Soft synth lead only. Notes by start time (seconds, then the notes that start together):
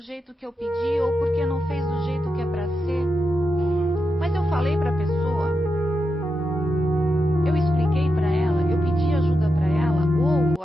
0.57 A#4
1.70 G#4
2.26 F#4
2.83 F4
3.95 G#4
5.09 A#4
5.65 G#4
6.22 F#4
7.35 F4
7.85 G#4
7.93 F#4
8.47 F4
9.61 F4